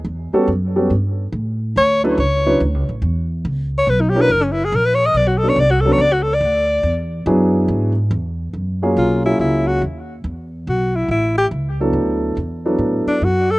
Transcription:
0.05 0.31 E2 medium
0.33 0.47 G3 medium
0.33 0.47 B3 medium
0.33 0.47 C#4 medium
0.33 0.47 F#4 medium
0.33 0.47 A4 medium
0.33 muted upright bass stroke soft
0.48 0.89 F#2 medium
0.76 0.89 G3 medium
0.76 0.89 B3 medium
0.76 0.89 C#4 medium
0.76 0.89 F#4 medium
0.76 0.89 A4 medium
0.90 1.31 G2 medium
1.32 1.74 A2 medium
1.76 2.17 D2 medium
1.76 2.02 C#5 medium
2.04 2.17 F#3 medium
2.04 2.16 C#4 medium
2.04 2.17 D4 medium
2.04 2.17 E4 medium
2.04 2.20 A4 medium
2.04 2.17 B4 medium
2.18 2.59 C#2 medium
2.18 2.61 C#5 medium
2.46 2.59 F#3 medium
2.46 2.59 C#4 medium
2.46 2.59 D4 medium
2.46 2.59 E4 medium
2.46 2.59 B4 medium
2.60 2.74 D2 medium
2.74 2.88 C#2 medium
2.89 3.01 A1 medium
3.02 3.43 E2 medium
3.45 3.86 C#2 medium
3.78 3.91 C#5 medium
3.87 4.28 B1 medium
3.87 4.02 B4 medium
4.01 4.11 D#4 medium
4.10 4.23 G4 medium
4.15 4.28 F#3 medium
4.15 4.29 C#4 medium
4.15 4.28 D4 medium
4.15 4.28 E4 medium
4.15 4.29 A#4 medium
4.21 4.33 B4 loud
4.29 4.71 F#1 medium
4.29 4.44 A#4 loud
4.43 4.54 C#4 medium
4.52 4.66 E4 medium
4.65 4.77 G#4 medium
4.72 5.13 A#1 medium
4.72 4.88 A#4 medium
4.86 4.96 B4 medium
4.95 5.07 C#5 loud
5.06 5.19 D#5 loud
5.14 5.55 B1 medium
5.14 5.29 D5 medium
5.27 5.39 F#4 medium
5.38 5.50 A4 loud
5.43 5.56 F#3 medium
5.43 5.56 B3 medium
5.43 5.56 C#4 medium
5.43 5.56 D4 medium
5.43 5.56 A4 medium
5.49 5.61 C#5 medium
5.56 5.98 C2 medium
5.60 5.72 D5 loud
5.71 5.82 F#4 medium
5.81 5.94 A4 medium
5.85 5.98 F#3 medium
5.85 5.98 B3 medium
5.85 5.98 C#4 medium
5.85 5.98 D4 medium
5.85 5.98 A4 medium
5.92 6.03 C#5 loud
5.98 6.40 C#2 medium
5.98 6.14 D5 loud
6.13 6.24 F#4 medium
6.23 6.36 A4 loud
6.34 6.98 D5 medium
6.41 6.82 D2 medium
6.83 7.25 E2 medium
7.26 7.68 F#2 medium
7.26 7.92 F#3 medium
7.26 7.92 B3 medium
7.26 7.92 D4 medium
7.26 7.92 E4 medium
7.26 7.92 G#4 medium
7.68 8.10 G#2 medium
8.11 8.52 E2 medium
8.53 8.95 F#2 medium
8.82 9.22 F#3 medium
8.82 9.22 A#3 medium
8.82 9.22 C#4 medium
8.82 9.22 F4 medium
8.82 9.22 G#4 medium
8.97 9.38 B1 medium
8.97 9.23 F4 medium
9.25 9.79 F#3 medium
9.25 9.79 A#3 medium
9.25 9.80 C#4 soft
9.25 9.39 E4 medium
9.25 9.79 F4 medium
9.25 9.80 G#4 medium
9.39 9.81 C#2 medium
9.39 9.69 E4 medium
9.67 9.82 F#4 medium
9.82 10.23 D#2 medium
10.24 10.65 E2 medium
10.67 11.08 B1 medium
10.67 10.97 F#4 medium
10.96 11.10 E4 medium
11.08 11.50 A1 medium
11.08 11.36 E4 medium
11.38 11.47 G4 medium
11.51 11.93 C#2 medium
11.80 12.34 F#3 medium
11.80 12.34 B3 medium
11.80 12.34 D4 medium
11.80 12.35 E4 medium
11.80 12.35 A4 medium
11.93 12.35 D2 medium
12.37 12.78 E2 medium
12.65 13.19 F#3 medium
12.65 13.20 B3 medium
12.65 13.20 D4 medium
12.65 13.20 E4 medium
12.65 13.20 A4 medium
12.78 13.05 A2 medium
13.07 13.26 D4 medium
13.07 muted upright bass stroke soft
13.21 13.59 F#2 medium
13.21 13.52 F#4 medium
13.51 13.59 A4 medium

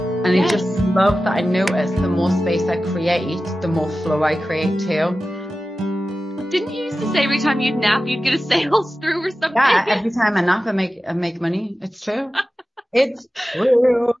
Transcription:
0.00 1.06 B2 medium
0.00 0.48 F#3 medium
0.00 0.77 A3 medium
0.00 1.35 A4 medium
0.49 1.66 F#3 medium
0.49 finger snap medium
0.77 3.14 A3 medium
0.77 kick medium
1.07 1.96 B2 medium
1.07 kick medium
1.36 2.26 A4 medium
1.67 2.84 F#3 medium
1.67 finger snap medium
1.96 2.25 F#2 medium
1.96 kick medium
2.26 3.43 F#2 medium
2.26 3.73 A4 medium
2.84 4.03 F#3 soft
3.15 4.31 A3 soft
3.45 4.70 F#2 medium
3.74 4.62 A4 medium
4.04 4.62 F#3 medium
4.33 4.69 A3 medium
4.62 5.77 G3 medium
4.62 6.08 B4 soft
5.20 5.49 D4 soft
5.50 6.37 D4 medium
5.78 6.97 G3 medium
6.08 7.05 B4 soft
6.38 6.66 D4 medium
6.67 7.01 D4 soft
6.91 10.81 D3 medium
6.97 10.84 F#3 medium
7.02 10.86 A3 medium
7.06 10.88 F#4 medium
7.11 10.90 B4 medium

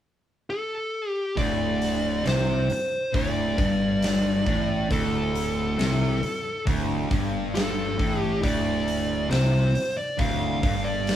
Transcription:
0.50 1.10 A4 medium
1.10 1.34 G4 medium
1.37 2.22 D1 medium
1.37 2.24 D2 loud
1.37 2.27 D5 loud
1.37 kick medium
1.37 open hi-hat medium
1.82 snare soft
1.82 open hi-hat medium
2.25 2.67 C2 medium
2.25 2.68 C3 medium
2.25 2.71 C5 loud
2.25 snare loud
2.25 open hi-hat medium
2.70 3.12 C5 loud
2.70 muted distorted electric guitar stroke medium
2.70 muted fingered electric bass stroke soft
2.70 open hi-hat medium
3.13 3.55 D1 loud
3.13 3.57 D2 loud
3.13 4.97 D5 medium
3.13 kick loud
3.13 open hi-hat medium
3.58 4.43 G1 medium
3.58 4.45 G2 loud
3.58 kick loud
3.58 open hi-hat medium
4.02 snare loud
4.02 open hi-hat medium
4.46 4.88 A1 medium
4.46 4.89 A2 medium
4.46 kick medium
4.46 open hi-hat soft
4.90 5.75 D1 loud
4.90 5.77 D2 medium
4.90 6.64 A4 medium
4.90 kick medium
4.90 open hi-hat medium
5.35 open hi-hat medium
5.78 6.19 C2 medium
5.78 6.22 C3 medium
5.78 snare loud
5.78 open hi-hat medium
6.22 muted fingered electric bass stroke soft
6.22 muted distorted electric guitar stroke medium
6.22 open hi-hat soft
6.66 7.08 D1 loud
6.66 7.09 D2 loud
6.66 kick loud
6.66 open hi-hat medium
7.10 7.95 G1 medium
7.10 7.97 G2 loud
7.10 kick loud
7.10 open hi-hat medium
7.55 8.20 A4 medium
7.55 snare loud
7.55 open hi-hat medium
7.98 8.40 A1 loud
7.98 8.41 A2 medium
7.98 kick medium
7.98 open hi-hat soft
8.20 8.46 G4 medium
8.42 9.27 D1 medium
8.42 9.29 D2 loud
8.42 9.27 D5 medium
8.42 kick loud
8.42 open hi-hat medium
8.88 open hi-hat medium
9.30 9.72 C2 loud
9.30 9.73 C3 medium
9.30 9.97 C5 loud
9.30 snare loud
9.30 open hi-hat medium
9.74 muted distorted electric guitar stroke medium
9.74 muted fingered electric bass stroke soft
9.74 open hi-hat medium
9.97 10.20 D5 loud
10.18 10.60 D1 loud
10.18 10.61 D2 loud
10.18 10.87 F5 medium
10.18 kick loud
10.18 open hi-hat medium
10.62 11.15 G1 medium
10.62 11.15 G2 loud
10.62 kick loud
10.62 open hi-hat medium
10.84 11.15 D5 loud
11.07 snare loud
11.07 open hi-hat medium

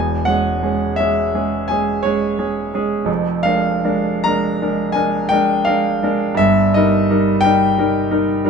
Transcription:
0.00 0.27 E1 medium
0.00 0.24 E2 medium
0.00 0.27 G#5 medium
0.25 0.60 G#3 soft
0.25 0.60 C#4 soft
0.25 0.61 G#4 soft
0.25 0.97 F#5 medium
0.63 0.95 G#3 soft
0.63 0.96 C#4 soft
0.63 0.96 G#4 soft
0.96 1.31 G#3 soft
0.96 1.32 C#4 soft
0.96 1.69 E5 medium
1.00 1.32 G#4 soft
1.34 1.66 G#3 soft
1.34 1.67 C#4 soft
1.34 1.67 G#4 soft
1.68 2.02 G#3 soft
1.68 2.02 C#4 soft
1.68 2.02 G#4 soft
1.68 2.04 G#5 medium
2.03 2.36 G#3 soft
2.03 2.36 C#4 soft
2.03 2.36 G#4 soft
2.03 3.07 C#5 medium
2.39 2.69 G#3 soft
2.39 2.70 C#4 soft
2.39 2.69 G#4 soft
2.74 3.05 G#3 soft
2.74 3.05 C#4 soft
2.74 3.06 G#4 medium
3.05 3.43 F1 medium
3.05 3.43 F2 medium
3.43 3.82 G#3 soft
3.43 3.82 D4 soft
3.43 3.82 A#4 soft
3.43 4.24 F5 medium
3.84 4.21 G#3 soft
3.84 4.21 D4 soft
3.84 4.21 A#4 soft
4.24 4.58 G#3 soft
4.24 4.58 D4 soft
4.24 4.59 A#4 soft
4.24 4.96 A#5 medium
4.62 4.93 G#3 soft
4.62 4.94 D4 soft
4.62 4.94 A#4 soft
4.92 5.28 G#3 soft
4.92 5.29 D4 soft
4.92 5.29 A#4 soft
4.92 5.31 G#5 medium
5.29 5.64 G#3 soft
5.29 5.65 D4 soft
5.29 5.65 A#4 medium
5.29 5.67 G5 medium
5.65 5.99 G#3 soft
5.65 6.00 D4 soft
5.65 6.00 A#4 soft
5.65 6.38 F5 medium
6.03 6.36 G#3 medium
6.03 6.35 D4 medium
6.03 6.36 A#4 medium
6.35 6.74 G1 medium
6.35 6.72 G2 medium
6.35 6.74 E5 medium
6.74 7.08 G3 medium
6.74 7.07 D#4 soft
6.74 7.08 A#4 medium
6.74 7.44 D#5 medium
7.10 7.41 G3 soft
7.10 7.41 D#4 soft
7.10 7.41 A#4 medium
7.41 7.75 G3 soft
7.41 7.75 A#4 medium
7.41 8.50 G5 loud
7.45 7.75 D#4 soft
7.78 8.08 G3 soft
7.78 8.09 D#4 soft
7.78 8.09 A#4 medium
8.11 8.41 G3 soft
8.11 8.42 D#4 soft
8.11 8.42 A#4 medium
8.44 8.50 G3 medium
8.44 8.50 D#4 medium
8.44 8.50 A#4 medium

